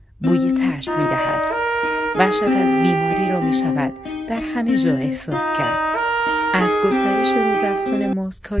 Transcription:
0.24 C4
0.87 D#4 F4
1.19 D5
1.52 A#4
1.83 D#4
2.15 D#4 G#4
2.46 C4 G4
3.10 D#4
3.41 C4
4.05 D#4
4.36 D#4
4.68 C4
5.32 D#4 F4
5.63 D5
5.96 A#4
6.26 D#4
6.59 D#4 G#4
6.91 C4 G4
7.54 D#4
7.86 C4

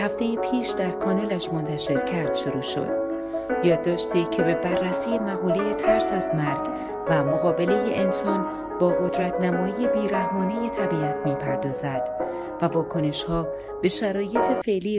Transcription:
Already playing: F#2 C#3 G#3 A3 F#4 A4 C#5
0.18 A4
0.37 F#3 F#4
0.60 C#3
0.68 G#3
0.81 F#4
1.01 A2 A3
1.22 A3
1.44 F#4
1.64 A4
1.87 C#5
1.95 B3
2.08 A4
2.24 C#4 F#4
2.47 A3
2.68 F#4
2.88 A2 C#4
3.10 E3
3.33 E4
3.49 B3 A4
3.70 E5
3.91 A4
4.11 A3 E4
4.30 E3
4.39 B3
4.50 E4
4.70 C#2 C#4
4.91 C#3
5.11 E4
5.30 A4
5.49 E5
5.59 D4
5.71 A4
5.83 E4 F#4
6.09 C#3
6.29 E4
6.46 B1 D#4
6.67 B2
6.88 G#4
7.06 C#4 B4
7.27 D#5
7.48 B4
7.68 B3 G#4
7.87 B2
7.97 C#4
8.08 G#4
8.27 C#2 D#4
8.50 G#2
8.70 G#4
8.89 C#4 B4
9.14 F5
9.33 B4
9.52 B3 G#4
9.74 G#2
9.83 C#4
9.97 G#4
10.13 F#2 A#3
10.38 C#3
10.57 A#4
10.77 G#3 C#5
11.03 F#5
11.25 C#5
11.47 B1 F#3
11.72 B4
11.94 D#5 F#5
12.20 C#2 F3
12.45 G#2
12.69 G#4
12.94 C#5
13.19 G#4
13.43 C#5
13.68 G#4
13.92 G#2
14.16 G#4
14.35 F#1 F#2 C#4 F#4 A#4

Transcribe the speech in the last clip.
هفته پیش در کانالش منتشر کرد شروع شد. یادداشتی که به بررسی مقوله ترس از مرگ و مقابله انسان با قدرت نمایی بیرحمانه طبیعت می پردازد و واکنش ها به شرایط فعلی